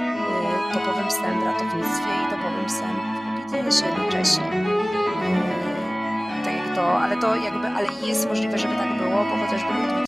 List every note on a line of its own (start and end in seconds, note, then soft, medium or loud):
0.00 0.15 B3 soft
0.00 0.15 D#4 soft
0.00 0.42 E5 medium
0.15 0.61 A2 soft
0.15 0.42 G#3 soft
0.15 0.42 E4 soft
0.42 0.70 G#3 soft
0.42 0.70 E4 soft
0.42 0.71 G#5 medium
0.70 1.17 A2 medium
0.70 0.97 G#3 soft
0.70 0.97 E4 soft
0.70 0.99 F#5 medium
0.98 1.25 G#3 soft
0.98 1.25 E4 soft
0.98 1.25 E5 medium
1.25 1.78 A2 soft
1.25 1.83 A3 medium
1.25 1.77 E4 soft
1.25 1.34 C#5 medium
1.54 1.62 E5 medium
1.81 2.37 E2 soft
1.81 2.40 D4 soft
1.81 2.37 E4 soft
1.81 2.11 F#5 medium
2.09 2.38 G#5 medium
2.38 3.31 A2 soft
2.38 3.32 C#4 soft
2.38 3.31 E4 soft
2.38 3.22 A5 soft
3.52 3.65 C#2 soft
3.52 3.58 C#4 soft
3.52 3.59 C#4 soft
3.52 3.58 C#5 medium
3.66 3.82 D2 soft
3.66 3.72 D4 soft
3.66 3.82 D4 soft
3.66 3.79 D5 medium
3.80 3.96 E2 medium
3.80 3.96 E4 medium
3.80 3.86 E5 medium
3.94 4.09 G#2 soft
3.94 4.11 G#4 soft
3.94 4.10 G#4 soft
3.94 4.07 G#5 medium
4.08 4.23 F#2 medium
4.08 4.24 F#4 medium
4.08 4.23 F#4 medium
4.08 4.22 F#5 medium
4.22 4.38 D#2 soft
4.22 4.37 D#4 soft
4.22 4.29 D#4 soft
4.22 4.28 D#5 soft
4.35 4.49 E2 medium
4.35 4.42 E4 soft
4.35 4.53 E4 medium
4.35 4.41 E5 medium
4.50 4.55 F#2 medium
4.50 4.67 F#4 medium
4.50 4.57 F#4 medium
4.50 4.63 F#5 medium
4.64 4.70 G#2 medium
4.64 4.80 G#4 medium
4.64 4.81 G#4 medium
4.64 4.69 G#5 medium
4.78 4.84 A2 medium
4.78 4.94 A4 medium
4.78 4.92 A4 medium
4.78 4.90 A5 medium
4.91 4.98 G#2 medium
4.91 5.08 G#4 medium
4.91 5.09 G#4 medium
4.91 4.97 G#5 medium
5.06 5.12 E2 medium
5.06 5.20 E4 medium
5.06 5.23 E4 medium
5.06 5.19 E5 medium
5.20 5.35 F#2 medium
5.20 5.34 F#4 medium
5.20 5.27 F#4 medium
5.20 5.35 F#5 medium
5.34 5.49 D2 medium
5.34 5.40 D4 medium
5.34 5.48 D4 medium
5.34 5.48 D5 medium
5.46 5.61 E2 medium
5.46 5.61 E4 medium
5.46 5.54 E4 medium
5.46 5.60 E5 medium
5.61 5.74 D2 medium
5.61 5.67 D4 soft
5.61 5.76 D4 medium
5.61 5.66 D5 medium
5.74 6.31 A2 medium
5.74 6.27 C#4 medium
5.74 6.27 E4 soft
5.74 5.82 C#5 medium
6.02 6.16 E5 medium
6.16 6.31 G#5 medium
6.30 6.88 D2 medium
6.30 6.89 D4 soft
6.30 6.89 F#4 soft
6.30 6.44 F#5 medium
6.44 6.50 G#5 medium
6.58 6.63 A5 medium
6.72 6.78 F#5 soft
6.86 7.81 E2 soft
6.86 7.39 B3 soft
6.86 7.82 E4 soft
6.86 7.71 G#5 medium
7.45 7.75 B3 soft
7.73 8.01 C#4 soft
8.02 10.06 A2 soft
8.02 8.59 A3 soft
8.02 8.60 C#4 soft
8.02 8.07 C#5 medium
8.15 8.21 D5 medium
8.29 8.57 E5 medium
8.57 9.16 B3 soft
8.57 9.14 D#4 soft
8.57 8.73 F#5 medium
8.71 8.86 D#5 medium
8.84 9.42 E5 medium
9.14 9.71 C#4 soft
9.14 9.72 E4 soft
9.41 9.55 G#5 medium
9.55 9.61 E5 medium
9.68 10.06 B3 medium
9.68 10.06 D4 medium
9.68 9.85 F#5 medium
9.83 9.98 D5 medium
9.96 10.06 E5 medium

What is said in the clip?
y, topowym psem w ratownictwie i topowym psem w obediencie jednocześnie. Y, tak jak to, ale to jakby, ale jest możliwe, żeby tak było, bo chociażby Ludwik